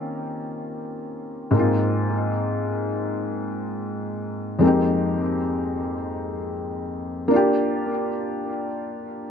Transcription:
felt piano
Already playing: D#3 A#3 C4 C#4 F4 G4
1.51 G#2 A#3
1.55 C4 D#4
1.59 F4
4.59 F2 G#3 A#3
4.64 C4 D#4 G4
7.28 A#3 D4
7.33 F4 G4

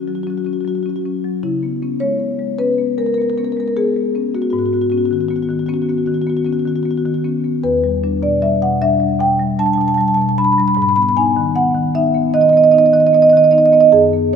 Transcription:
marimba
Already playing: C#4
0.00 F#4
0.07 F#3 F#4
0.15 F#4
0.23 F#3 C#4 F#4
0.30 F#4
0.38 F#4
0.45 C#4 F#4
0.53 F#4
0.61 F#4
0.65 F#3 F#4
0.75 F#4
0.83 C#4 F#4
0.89 F#4
0.96 F#4
1.05 F#3 C#4
1.24 F#3
1.43 C#3 E4
1.63 B3
1.82 B3 C#4
2.00 G#3 C#5
2.19 B3
2.39 G#3
2.59 B3 C#4 B4
2.78 B3
2.98 G#3 A#4
3.06 A#4
3.14 B3 A#4
3.22 A#4
3.30 A#4
3.38 B3 C#4 A#4
3.44 A#4
3.52 A#4
3.57 G#3 A#4
3.68 A#4
3.77 B3 G#4
3.96 G#3
4.15 B3 C#4
4.35 B3 F#4
4.42 F#4
4.50 G#2 F#4
4.59 F#4
4.66 F#4
4.73 B3 F#4
4.82 F#4
4.90 B3 C#4 F#4
4.98 F#4
5.06 F#4
5.11 D#3 F#4
5.21 F#4
5.29 B3 F#4
5.36 F#4
5.42 F#4
5.49 D#3 F#4
5.59 F#4
5.66 B3 C#4 F#4
5.74 F#4
5.82 F#4
5.89 B3 F#4
5.98 F#4
6.06 D#3 F#4
6.14 F#4
6.21 F#4
6.27 B3 F#4
6.37 F#4
6.44 B3 C#4 F#4
6.53 F#4
6.59 F#4
6.65 D#3 F#4
6.76 F#4
6.83 B3 F#4
6.91 F#4
6.97 F#4
7.05 D#3 F#4
7.14 F#4
7.24 B3 C#4
7.44 B3
7.63 E2 B4
7.84 G3
8.04 G3 D4
8.22 B2 D5
8.42 G3 E5
8.62 B2 F#5
8.82 G3 D4 E5
9.00 G3
9.20 B2 G5
9.39 G3
9.59 G3 D4 A5
9.66 A5
9.73 A5
9.78 B2 A5
9.88 A5
9.94 G3 A5
10.01 A5
10.08 A5
10.14 B2 A5
10.22 A5
10.29 A5
10.38 G3 D4 B5
10.44 B5
10.52 B5
10.58 G3 B5
10.68 B5
10.75 G#2 B5
10.82 B5
10.89 B5
10.96 B3 B5
11.02 B5
11.09 B5
11.16 B3 D#4 G#5
11.37 D#3
11.55 B3 F#5
11.75 D#3
11.95 B3 D#4 E5
12.14 B3
12.34 D#3 D#5
12.41 D#5
12.49 B3 D#5
12.57 D#5
12.64 D#5
12.71 B3 D#4 D#5
12.78 D#5
12.86 D#5
12.93 D#3 D#5
13.00 D#5
13.07 D#5
13.13 B3 D#5
13.22 D#5
13.30 D#3 D#5
13.37 D#5
13.44 D#5
13.51 B3 D#4 D#5
13.58 D#5
13.66 D#5
13.73 B3 D#5
13.81 D#5
13.92 F#2 G#4
14.13 B3

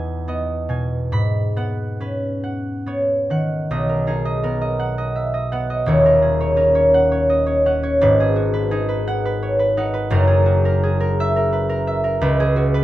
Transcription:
harp
Already playing: E2 B3 D#4 B4 D#5 G#5 B5
0.28 B3 D#5
0.69 B2 G#5
1.12 G#2 B5
1.56 B3 F#5
2.00 C#4 B4
2.44 F#5
2.86 B3 C#5
3.30 D#3 F#5
3.71 B1 D#5
3.89 A#4
4.07 D#4 G#4
4.25 D#5
4.43 B3 A#4
4.61 D#5
4.79 F#5
4.98 D#5
5.16 E5
5.34 D#5
5.52 B3 F#5
5.70 D#5
5.86 D#1 D#2 C#5
6.06 A#4
6.22 G#4
6.40 C#5
6.56 C#4 A#4
6.75 C#5
6.94 F#5
7.12 C#5
7.30 D#5
7.46 C#5
7.66 C#4 F#5
7.83 C#5
8.01 G#1 G#2 B4
8.20 G#4
8.36 F#4
8.54 B4
8.71 D#4 G#4
8.89 B4
9.07 F#5
9.25 B4
9.43 C#5
9.59 B4
9.77 D#4 F#5
9.94 B4
10.10 F#1 F#2 A#4
10.27 G#4
10.46 F#4
10.65 A#4
10.83 G#4
11.00 A#4
11.20 E5
11.36 A#4
11.53 B4
11.69 A#4
11.87 E5
12.04 A#4
12.21 C#2 B4
12.40 G#4
12.56 F#4
12.74 B4

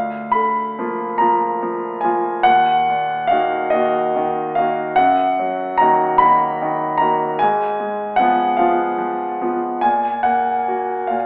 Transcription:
grand piano
Already playing: D2 F5
0.32 D3 B5
0.79 F3 A#3 F4
1.18 F3 A#3 F4 A#5
1.63 F3
2.01 F3 G#5
2.05 A#3 F4
2.43 D#2 F#5
2.89 A#2
3.27 D#3 A#3 F5
3.32 F#4
3.70 D#3 A#3 F#4 D#5
4.16 D#3
4.55 D#3 A#3 F#4 F5
4.96 F#2 F#5
5.39 F#3
5.78 D#3 A#3 F#4 A#5
6.18 D#3 A#3 B5
6.22 F#4
6.62 D#3
6.98 D#3 A#3 A#5
7.02 F#4
7.39 G#2 G#5
7.80 G#3
8.16 F3 B3 F#5
8.21 F4
8.57 F3 B3 F4 F5
8.98 F3
9.42 F3 B3 F4
9.81 A#2 G#5
10.23 A#3 F#5
10.68 A#3 F#4
11.07 A#2 F5

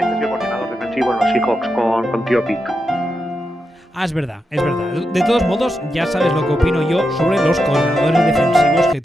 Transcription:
grand piano
0.02 A3 F5
0.23 A4 E5
0.40 G3 D5
0.62 E4
0.81 A#3 E5
1.01 G4 G5
1.21 A3 F5
1.44 C4 E5
1.62 A3 D5
1.86 F4
2.03 C3 C5
2.26 C4 D5
2.46 G3 E5
2.68 E4 G5
2.88 F3 C4 F4 F5
4.57 F3 A4 C5
4.79 F4
4.99 C4
5.20 A3 D5 F5
5.39 A#3 C5 E5
5.61 G4
5.81 D4
6.01 A#3 A#4 D5
6.20 C3 G4 C5
6.42 E4 F4 A4
6.60 C4 G4 A#4
6.80 G3
6.98 C3 G4 C5
7.19 E4 C5 E5
7.37 C4 A#4 D5
7.57 G3 C5 E5
7.74 D3 A4 D5
7.96 F4 C5 E5
8.15 A3 D5 F5
8.35 F3 C5 E5
8.55 D3 D5 F5
8.77 F4 C5 E5

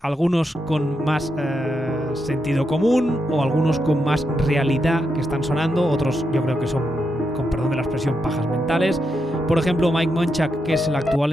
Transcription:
upright piano
0.55 G#1
0.78 G#4
0.99 D#4
1.20 E4
1.43 D#4
1.64 G#4
1.88 D#2
2.08 G#4
2.30 D#4
2.50 E4
2.70 D#4
2.91 G#4
3.09 G#1
3.29 D#4
3.50 B3
3.68 C#4
3.87 D#4
4.08 G#4
4.29 D#2
4.48 G#4
4.67 D#4
4.89 E4
5.09 D#4
5.30 G#4
5.51 G#1
5.72 G#4
5.92 D#4
6.14 E4
6.34 D#4
6.55 G#4
6.77 D#2
6.97 G#4
7.19 D#4
7.43 E4
7.64 D#4
7.86 G#4
8.07 G#1
8.26 D#4
8.49 B3
8.71 C#4
8.90 D#4
9.13 G#4
9.33 D#2
9.56 G#4
9.78 D#4
10.03 E4
10.27 D#4
10.51 G#4
10.70 G#1 D#5
10.97 G#4
11.07 E5

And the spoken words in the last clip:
algunos con más eh, sentido común o algunos con más realidad que están sonando, otros yo creo que son, con perdón de la expresión, pajas mentales. Por ejemplo, Mike Monchak, que es el actual